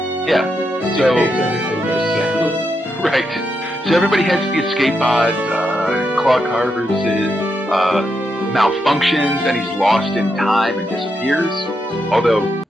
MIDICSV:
0, 0, Header, 1, 4, 480
1, 0, Start_track
1, 0, Key_signature, 2, "major"
1, 0, Tempo, 505051
1, 784, Time_signature, 2, 2, 24, 8
1, 6545, Key_signature, 1, "major"
1, 7994, Tempo, 498339
1, 12062, End_track
2, 0, Start_track
2, 0, Title_t, "Violin section"
2, 0, Program_c, 0, 48
2, 0, Note_on_c, 0, 78, 82
2, 287, Note_on_c, 0, 73, 90
2, 304, Note_off_c, 0, 78, 0
2, 770, Note_on_c, 0, 76, 92
2, 773, Note_off_c, 0, 73, 0
2, 1008, Note_off_c, 0, 76, 0
2, 1094, Note_on_c, 0, 76, 96
2, 1244, Note_off_c, 0, 76, 0
2, 1249, Note_on_c, 0, 78, 92
2, 1401, Note_off_c, 0, 78, 0
2, 1407, Note_on_c, 0, 79, 92
2, 1572, Note_off_c, 0, 79, 0
2, 1578, Note_on_c, 0, 74, 85
2, 1623, Note_off_c, 0, 74, 0
2, 1628, Note_on_c, 0, 73, 65
2, 1651, Note_on_c, 0, 74, 80
2, 1664, Note_off_c, 0, 73, 0
2, 1718, Note_on_c, 0, 76, 84
2, 1732, Note_off_c, 0, 74, 0
2, 2177, Note_off_c, 0, 76, 0
2, 2204, Note_on_c, 0, 76, 98
2, 2663, Note_off_c, 0, 76, 0
2, 2698, Note_on_c, 0, 77, 78
2, 2943, Note_on_c, 0, 74, 73
2, 2955, Note_off_c, 0, 77, 0
2, 3169, Note_on_c, 0, 79, 84
2, 3179, Note_off_c, 0, 74, 0
2, 3620, Note_off_c, 0, 79, 0
2, 3661, Note_on_c, 0, 81, 97
2, 3905, Note_on_c, 0, 79, 93
2, 3911, Note_off_c, 0, 81, 0
2, 4134, Note_off_c, 0, 79, 0
2, 4134, Note_on_c, 0, 74, 83
2, 4608, Note_on_c, 0, 76, 97
2, 4612, Note_off_c, 0, 74, 0
2, 4972, Note_on_c, 0, 74, 101
2, 4977, Note_off_c, 0, 76, 0
2, 5089, Note_on_c, 0, 73, 89
2, 5090, Note_off_c, 0, 74, 0
2, 5569, Note_on_c, 0, 74, 74
2, 5571, Note_off_c, 0, 73, 0
2, 6060, Note_on_c, 0, 71, 81
2, 6311, Note_off_c, 0, 74, 0
2, 6513, Note_off_c, 0, 71, 0
2, 6555, Note_on_c, 0, 76, 84
2, 7030, Note_on_c, 0, 74, 87
2, 7036, Note_off_c, 0, 76, 0
2, 7282, Note_on_c, 0, 72, 83
2, 7285, Note_off_c, 0, 74, 0
2, 7955, Note_off_c, 0, 72, 0
2, 7982, Note_on_c, 0, 70, 94
2, 8455, Note_on_c, 0, 79, 83
2, 8468, Note_off_c, 0, 70, 0
2, 8692, Note_off_c, 0, 79, 0
2, 8703, Note_on_c, 0, 79, 106
2, 8922, Note_off_c, 0, 79, 0
2, 8933, Note_on_c, 0, 77, 93
2, 9407, Note_on_c, 0, 76, 78
2, 9417, Note_off_c, 0, 77, 0
2, 9835, Note_off_c, 0, 76, 0
2, 9855, Note_on_c, 0, 72, 67
2, 9895, Note_on_c, 0, 71, 89
2, 9914, Note_off_c, 0, 72, 0
2, 10377, Note_on_c, 0, 76, 80
2, 10387, Note_off_c, 0, 71, 0
2, 10456, Note_off_c, 0, 76, 0
2, 10469, Note_on_c, 0, 78, 75
2, 10528, Note_on_c, 0, 76, 88
2, 10537, Note_off_c, 0, 78, 0
2, 10866, Note_on_c, 0, 74, 82
2, 10875, Note_off_c, 0, 76, 0
2, 11120, Note_on_c, 0, 71, 87
2, 11125, Note_off_c, 0, 74, 0
2, 11831, Note_off_c, 0, 71, 0
2, 11831, Note_on_c, 0, 67, 74
2, 12062, Note_off_c, 0, 67, 0
2, 12062, End_track
3, 0, Start_track
3, 0, Title_t, "Trumpet"
3, 0, Program_c, 1, 56
3, 0, Note_on_c, 1, 66, 85
3, 777, Note_on_c, 1, 69, 113
3, 791, Note_off_c, 1, 66, 0
3, 1739, Note_on_c, 1, 71, 121
3, 1753, Note_off_c, 1, 69, 0
3, 2476, Note_off_c, 1, 71, 0
3, 2711, Note_on_c, 1, 70, 89
3, 3671, Note_on_c, 1, 67, 91
3, 3685, Note_off_c, 1, 70, 0
3, 4607, Note_off_c, 1, 67, 0
3, 4613, Note_on_c, 1, 69, 106
3, 5572, Note_on_c, 1, 71, 106
3, 5586, Note_off_c, 1, 69, 0
3, 6064, Note_on_c, 1, 66, 86
3, 6078, Note_off_c, 1, 71, 0
3, 6530, Note_off_c, 1, 66, 0
3, 6536, Note_on_c, 1, 69, 93
3, 7506, Note_on_c, 1, 67, 94
3, 7521, Note_off_c, 1, 69, 0
3, 8472, Note_on_c, 1, 65, 97
3, 8487, Note_off_c, 1, 67, 0
3, 9415, Note_off_c, 1, 65, 0
3, 9421, Note_on_c, 1, 67, 70
3, 10121, Note_off_c, 1, 67, 0
3, 10386, Note_on_c, 1, 69, 75
3, 11355, Note_on_c, 1, 67, 87
3, 11369, Note_off_c, 1, 69, 0
3, 12062, Note_off_c, 1, 67, 0
3, 12062, End_track
4, 0, Start_track
4, 0, Title_t, "Nylon-string guitar"
4, 0, Program_c, 2, 24
4, 0, Note_on_c, 2, 42, 76
4, 0, Note_on_c, 2, 49, 81
4, 0, Note_on_c, 2, 54, 60
4, 0, Note_on_c, 2, 58, 79
4, 0, Note_on_c, 2, 61, 69
4, 0, Note_on_c, 2, 66, 64
4, 288, Note_off_c, 2, 54, 0
4, 293, Note_off_c, 2, 58, 0
4, 297, Note_off_c, 2, 61, 0
4, 298, Note_off_c, 2, 66, 0
4, 299, Note_on_c, 2, 54, 72
4, 301, Note_off_c, 2, 42, 0
4, 303, Note_off_c, 2, 49, 0
4, 304, Note_on_c, 2, 58, 65
4, 309, Note_on_c, 2, 61, 70
4, 310, Note_on_c, 2, 66, 82
4, 534, Note_off_c, 2, 66, 0
4, 539, Note_off_c, 2, 61, 0
4, 545, Note_off_c, 2, 58, 0
4, 545, Note_on_c, 2, 66, 44
4, 547, Note_off_c, 2, 54, 0
4, 550, Note_on_c, 2, 61, 45
4, 556, Note_on_c, 2, 58, 42
4, 558, Note_on_c, 2, 54, 39
4, 766, Note_on_c, 2, 40, 73
4, 770, Note_off_c, 2, 54, 0
4, 770, Note_off_c, 2, 58, 0
4, 773, Note_off_c, 2, 66, 0
4, 774, Note_on_c, 2, 52, 79
4, 774, Note_on_c, 2, 55, 96
4, 775, Note_on_c, 2, 47, 84
4, 776, Note_off_c, 2, 61, 0
4, 780, Note_on_c, 2, 59, 77
4, 784, Note_on_c, 2, 66, 83
4, 1236, Note_off_c, 2, 52, 0
4, 1237, Note_off_c, 2, 55, 0
4, 1243, Note_off_c, 2, 59, 0
4, 1247, Note_on_c, 2, 52, 72
4, 1249, Note_on_c, 2, 55, 72
4, 1250, Note_off_c, 2, 40, 0
4, 1252, Note_off_c, 2, 66, 0
4, 1254, Note_off_c, 2, 47, 0
4, 1254, Note_on_c, 2, 59, 81
4, 1263, Note_on_c, 2, 66, 84
4, 1721, Note_off_c, 2, 52, 0
4, 1730, Note_off_c, 2, 55, 0
4, 1730, Note_on_c, 2, 45, 82
4, 1732, Note_off_c, 2, 59, 0
4, 1732, Note_on_c, 2, 52, 76
4, 1734, Note_off_c, 2, 66, 0
4, 1734, Note_on_c, 2, 57, 75
4, 1736, Note_on_c, 2, 61, 79
4, 1738, Note_on_c, 2, 64, 70
4, 2202, Note_off_c, 2, 52, 0
4, 2205, Note_off_c, 2, 57, 0
4, 2212, Note_off_c, 2, 61, 0
4, 2213, Note_on_c, 2, 52, 63
4, 2214, Note_off_c, 2, 64, 0
4, 2217, Note_on_c, 2, 57, 72
4, 2218, Note_off_c, 2, 45, 0
4, 2223, Note_on_c, 2, 61, 67
4, 2226, Note_on_c, 2, 64, 72
4, 2450, Note_off_c, 2, 64, 0
4, 2459, Note_off_c, 2, 61, 0
4, 2461, Note_on_c, 2, 64, 43
4, 2468, Note_off_c, 2, 57, 0
4, 2470, Note_on_c, 2, 61, 44
4, 2471, Note_off_c, 2, 52, 0
4, 2479, Note_on_c, 2, 57, 39
4, 2696, Note_on_c, 2, 46, 68
4, 2699, Note_off_c, 2, 61, 0
4, 2699, Note_off_c, 2, 64, 0
4, 2702, Note_off_c, 2, 57, 0
4, 2702, Note_on_c, 2, 50, 77
4, 2703, Note_on_c, 2, 60, 75
4, 2706, Note_on_c, 2, 58, 87
4, 2709, Note_on_c, 2, 65, 62
4, 3162, Note_off_c, 2, 50, 0
4, 3168, Note_off_c, 2, 58, 0
4, 3174, Note_off_c, 2, 60, 0
4, 3174, Note_on_c, 2, 50, 59
4, 3180, Note_on_c, 2, 58, 71
4, 3181, Note_off_c, 2, 46, 0
4, 3183, Note_off_c, 2, 65, 0
4, 3185, Note_on_c, 2, 60, 72
4, 3194, Note_on_c, 2, 65, 76
4, 3647, Note_off_c, 2, 50, 0
4, 3652, Note_on_c, 2, 43, 77
4, 3655, Note_on_c, 2, 55, 74
4, 3656, Note_off_c, 2, 58, 0
4, 3658, Note_on_c, 2, 50, 75
4, 3660, Note_off_c, 2, 60, 0
4, 3660, Note_off_c, 2, 65, 0
4, 3660, Note_on_c, 2, 59, 79
4, 3664, Note_on_c, 2, 62, 81
4, 3664, Note_on_c, 2, 67, 74
4, 4118, Note_off_c, 2, 55, 0
4, 4118, Note_off_c, 2, 59, 0
4, 4126, Note_off_c, 2, 67, 0
4, 4128, Note_off_c, 2, 62, 0
4, 4129, Note_on_c, 2, 55, 67
4, 4129, Note_on_c, 2, 59, 76
4, 4131, Note_off_c, 2, 43, 0
4, 4135, Note_off_c, 2, 50, 0
4, 4138, Note_on_c, 2, 67, 76
4, 4140, Note_on_c, 2, 62, 78
4, 4368, Note_off_c, 2, 67, 0
4, 4377, Note_off_c, 2, 62, 0
4, 4379, Note_on_c, 2, 67, 49
4, 4382, Note_off_c, 2, 55, 0
4, 4382, Note_off_c, 2, 59, 0
4, 4388, Note_on_c, 2, 62, 46
4, 4398, Note_on_c, 2, 55, 37
4, 4398, Note_on_c, 2, 59, 39
4, 4610, Note_off_c, 2, 67, 0
4, 4615, Note_off_c, 2, 62, 0
4, 4616, Note_off_c, 2, 55, 0
4, 4618, Note_off_c, 2, 59, 0
4, 4618, Note_on_c, 2, 45, 72
4, 4620, Note_on_c, 2, 52, 85
4, 4621, Note_on_c, 2, 57, 85
4, 4622, Note_on_c, 2, 61, 68
4, 4625, Note_on_c, 2, 64, 75
4, 5085, Note_off_c, 2, 52, 0
4, 5091, Note_off_c, 2, 57, 0
4, 5092, Note_off_c, 2, 61, 0
4, 5096, Note_off_c, 2, 45, 0
4, 5097, Note_off_c, 2, 64, 0
4, 5097, Note_on_c, 2, 52, 57
4, 5102, Note_on_c, 2, 57, 62
4, 5104, Note_on_c, 2, 61, 67
4, 5109, Note_on_c, 2, 64, 86
4, 5562, Note_off_c, 2, 57, 0
4, 5565, Note_off_c, 2, 52, 0
4, 5569, Note_on_c, 2, 50, 85
4, 5574, Note_on_c, 2, 57, 77
4, 5576, Note_off_c, 2, 61, 0
4, 5578, Note_off_c, 2, 64, 0
4, 5580, Note_on_c, 2, 59, 79
4, 5582, Note_on_c, 2, 66, 80
4, 6032, Note_off_c, 2, 50, 0
4, 6043, Note_off_c, 2, 57, 0
4, 6043, Note_on_c, 2, 50, 59
4, 6044, Note_off_c, 2, 59, 0
4, 6049, Note_off_c, 2, 66, 0
4, 6055, Note_on_c, 2, 57, 70
4, 6055, Note_on_c, 2, 59, 64
4, 6060, Note_on_c, 2, 66, 67
4, 6290, Note_off_c, 2, 66, 0
4, 6298, Note_off_c, 2, 59, 0
4, 6302, Note_on_c, 2, 66, 44
4, 6306, Note_off_c, 2, 50, 0
4, 6306, Note_off_c, 2, 57, 0
4, 6310, Note_on_c, 2, 59, 41
4, 6318, Note_on_c, 2, 57, 42
4, 6535, Note_off_c, 2, 59, 0
4, 6539, Note_off_c, 2, 66, 0
4, 6539, Note_on_c, 2, 43, 66
4, 6542, Note_on_c, 2, 50, 69
4, 6543, Note_off_c, 2, 57, 0
4, 6544, Note_on_c, 2, 55, 72
4, 6546, Note_on_c, 2, 59, 72
4, 6548, Note_on_c, 2, 62, 82
4, 6549, Note_on_c, 2, 67, 85
4, 7012, Note_off_c, 2, 55, 0
4, 7016, Note_off_c, 2, 59, 0
4, 7022, Note_off_c, 2, 62, 0
4, 7023, Note_on_c, 2, 55, 55
4, 7026, Note_off_c, 2, 67, 0
4, 7027, Note_on_c, 2, 59, 55
4, 7028, Note_off_c, 2, 43, 0
4, 7030, Note_off_c, 2, 50, 0
4, 7034, Note_on_c, 2, 62, 62
4, 7037, Note_on_c, 2, 67, 62
4, 7275, Note_off_c, 2, 67, 0
4, 7279, Note_off_c, 2, 62, 0
4, 7281, Note_off_c, 2, 55, 0
4, 7284, Note_off_c, 2, 59, 0
4, 7286, Note_on_c, 2, 67, 39
4, 7290, Note_on_c, 2, 62, 34
4, 7297, Note_on_c, 2, 59, 30
4, 7300, Note_on_c, 2, 55, 30
4, 7509, Note_off_c, 2, 55, 0
4, 7511, Note_on_c, 2, 48, 67
4, 7512, Note_off_c, 2, 67, 0
4, 7516, Note_off_c, 2, 62, 0
4, 7519, Note_off_c, 2, 59, 0
4, 7520, Note_on_c, 2, 55, 74
4, 7520, Note_on_c, 2, 64, 85
4, 7523, Note_on_c, 2, 58, 85
4, 7524, Note_on_c, 2, 67, 78
4, 7970, Note_off_c, 2, 55, 0
4, 7975, Note_off_c, 2, 58, 0
4, 7981, Note_on_c, 2, 55, 55
4, 7985, Note_off_c, 2, 64, 0
4, 7985, Note_off_c, 2, 67, 0
4, 7987, Note_on_c, 2, 58, 72
4, 7992, Note_off_c, 2, 48, 0
4, 7996, Note_on_c, 2, 64, 60
4, 7996, Note_on_c, 2, 67, 70
4, 8227, Note_off_c, 2, 67, 0
4, 8237, Note_off_c, 2, 64, 0
4, 8238, Note_on_c, 2, 67, 47
4, 8239, Note_off_c, 2, 55, 0
4, 8242, Note_off_c, 2, 58, 0
4, 8249, Note_on_c, 2, 64, 40
4, 8254, Note_on_c, 2, 58, 32
4, 8466, Note_on_c, 2, 53, 80
4, 8470, Note_off_c, 2, 58, 0
4, 8470, Note_off_c, 2, 67, 0
4, 8471, Note_off_c, 2, 64, 0
4, 8474, Note_on_c, 2, 60, 70
4, 8475, Note_on_c, 2, 65, 80
4, 8479, Note_on_c, 2, 69, 74
4, 8924, Note_off_c, 2, 53, 0
4, 8932, Note_off_c, 2, 60, 0
4, 8933, Note_off_c, 2, 65, 0
4, 8935, Note_on_c, 2, 53, 69
4, 8939, Note_off_c, 2, 69, 0
4, 8943, Note_on_c, 2, 60, 80
4, 8944, Note_on_c, 2, 65, 72
4, 8950, Note_on_c, 2, 69, 77
4, 9184, Note_off_c, 2, 69, 0
4, 9191, Note_off_c, 2, 53, 0
4, 9192, Note_off_c, 2, 65, 0
4, 9195, Note_off_c, 2, 60, 0
4, 9196, Note_on_c, 2, 69, 51
4, 9204, Note_on_c, 2, 65, 40
4, 9211, Note_on_c, 2, 60, 42
4, 9424, Note_off_c, 2, 69, 0
4, 9425, Note_on_c, 2, 43, 67
4, 9428, Note_off_c, 2, 65, 0
4, 9431, Note_off_c, 2, 60, 0
4, 9431, Note_on_c, 2, 55, 86
4, 9433, Note_on_c, 2, 50, 70
4, 9435, Note_on_c, 2, 59, 85
4, 9436, Note_on_c, 2, 62, 84
4, 9440, Note_on_c, 2, 67, 75
4, 9892, Note_off_c, 2, 55, 0
4, 9894, Note_off_c, 2, 59, 0
4, 9902, Note_off_c, 2, 62, 0
4, 9904, Note_on_c, 2, 55, 60
4, 9906, Note_off_c, 2, 67, 0
4, 9906, Note_on_c, 2, 59, 64
4, 9908, Note_off_c, 2, 43, 0
4, 9912, Note_off_c, 2, 50, 0
4, 9914, Note_on_c, 2, 62, 69
4, 9918, Note_on_c, 2, 67, 63
4, 10142, Note_off_c, 2, 67, 0
4, 10152, Note_off_c, 2, 62, 0
4, 10153, Note_on_c, 2, 67, 34
4, 10158, Note_off_c, 2, 59, 0
4, 10160, Note_off_c, 2, 55, 0
4, 10163, Note_on_c, 2, 62, 36
4, 10170, Note_on_c, 2, 59, 34
4, 10174, Note_on_c, 2, 55, 34
4, 10387, Note_off_c, 2, 62, 0
4, 10389, Note_off_c, 2, 55, 0
4, 10389, Note_off_c, 2, 67, 0
4, 10390, Note_off_c, 2, 59, 0
4, 10392, Note_on_c, 2, 54, 55
4, 10394, Note_on_c, 2, 57, 71
4, 10398, Note_on_c, 2, 62, 66
4, 10398, Note_on_c, 2, 66, 78
4, 10862, Note_off_c, 2, 54, 0
4, 10868, Note_off_c, 2, 57, 0
4, 10873, Note_on_c, 2, 54, 57
4, 10875, Note_off_c, 2, 62, 0
4, 10875, Note_off_c, 2, 66, 0
4, 10879, Note_on_c, 2, 57, 64
4, 10886, Note_on_c, 2, 62, 65
4, 10886, Note_on_c, 2, 66, 73
4, 11114, Note_off_c, 2, 66, 0
4, 11125, Note_off_c, 2, 62, 0
4, 11126, Note_on_c, 2, 66, 45
4, 11128, Note_off_c, 2, 54, 0
4, 11131, Note_off_c, 2, 57, 0
4, 11136, Note_on_c, 2, 62, 38
4, 11143, Note_on_c, 2, 57, 35
4, 11354, Note_on_c, 2, 40, 72
4, 11357, Note_off_c, 2, 66, 0
4, 11360, Note_off_c, 2, 57, 0
4, 11362, Note_off_c, 2, 62, 0
4, 11362, Note_on_c, 2, 47, 83
4, 11362, Note_on_c, 2, 52, 75
4, 11364, Note_on_c, 2, 55, 71
4, 11368, Note_on_c, 2, 59, 69
4, 11369, Note_on_c, 2, 67, 69
4, 11828, Note_off_c, 2, 52, 0
4, 11831, Note_off_c, 2, 55, 0
4, 11834, Note_off_c, 2, 40, 0
4, 11836, Note_off_c, 2, 59, 0
4, 11838, Note_off_c, 2, 47, 0
4, 11839, Note_on_c, 2, 52, 63
4, 11841, Note_off_c, 2, 67, 0
4, 11843, Note_on_c, 2, 55, 71
4, 11848, Note_on_c, 2, 59, 69
4, 11853, Note_on_c, 2, 67, 60
4, 12062, Note_off_c, 2, 52, 0
4, 12062, Note_off_c, 2, 55, 0
4, 12062, Note_off_c, 2, 59, 0
4, 12062, Note_off_c, 2, 67, 0
4, 12062, End_track
0, 0, End_of_file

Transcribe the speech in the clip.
Yeah. Just So- in case everything goes south. Right. So everybody heads to the escape pod. Uh, Claude Carver's uh, malfunctions and he's lost in time and disappears. Although